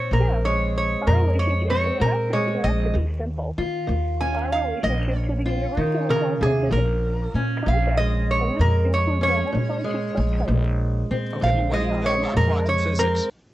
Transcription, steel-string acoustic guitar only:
0.00 1.68 C4 medium
0.13 0.69 A#2 medium
0.46 2.32 G#3 medium
1.07 1.63 A#2 medium
1.70 2.95 C4 medium
2.00 2.57 A#2 medium
2.33 2.95 G#3 medium
2.93 3.51 D#3 medium
3.58 5.45 F4 medium
3.87 4.44 D#3 medium
4.21 7.35 C#4 medium
4.83 5.39 D#3 medium
5.46 10.47 F4 medium
5.77 6.08 D#3 medium
6.09 6.40 C#3 medium
6.41 6.70 C3 medium
6.71 7.27 A#2 medium
7.35 9.21 C#4 medium
7.67 8.22 A#2 medium
7.99 9.83 G#3 medium
8.60 9.16 A#2 medium
9.21 11.10 C#4 medium
9.52 10.09 A#2 medium
9.84 11.71 G#3 medium
10.48 11.04 A#2 medium
11.11 12.98 C4 medium
11.41 11.98 A#2 medium
11.72 13.30 G#3 medium
12.34 12.91 A#2 medium
12.99 13.30 C4 medium

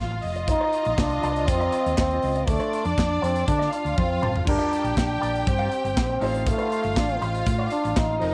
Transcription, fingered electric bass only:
0.00 0.18 A1 loud
0.24 0.53 F1 medium
0.86 0.96 A#1 medium
0.98 1.18 C2 loud
1.23 1.48 C2 medium
1.48 1.68 F2 loud
1.86 1.96 D#2 medium
1.98 2.18 D#2 loud
2.23 2.43 C#2 loud
2.48 2.58 D2 medium
2.85 2.95 F2 medium
2.98 3.18 F2 medium
3.23 3.42 F2 medium
3.48 3.68 D3 loud
3.85 3.95 D2 medium
3.98 4.18 F2 loud
4.22 4.42 F#1 loud
4.47 4.57 G1 loud
4.84 4.94 A#1 medium
4.97 5.17 A#1 loud
5.23 5.42 A#1 medium
5.47 5.67 G2 loud
5.84 5.94 G1 medium
5.97 6.17 A#1 loud
6.22 6.52 A1 loud
6.84 6.97 G1 medium
6.97 7.17 A1 loud
7.22 7.42 A1 medium
7.47 7.67 A2 loud
7.85 7.94 A1 medium
7.97 8.17 A1 loud
8.21 8.34 F1 loud

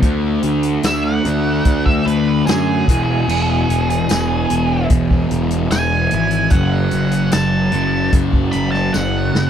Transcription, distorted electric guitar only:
0.02 1.22 D3 medium
0.02 1.23 A3 loud
0.02 1.25 D4 loud
1.26 2.86 D3 medium
1.26 2.86 A3 medium
1.26 2.85 D4 medium
2.88 4.07 E2 medium
2.88 4.08 B2 loud
2.88 4.12 E3 loud
4.10 6.10 E2 medium
4.10 6.10 B2 medium
4.10 6.54 E3 medium
6.52 7.71 F#2 medium
6.52 7.72 C#3 loud
6.52 7.71 F#3 loud
7.73 9.49 F#2 medium
7.73 9.49 C#3 medium
7.73 9.49 F#3 medium

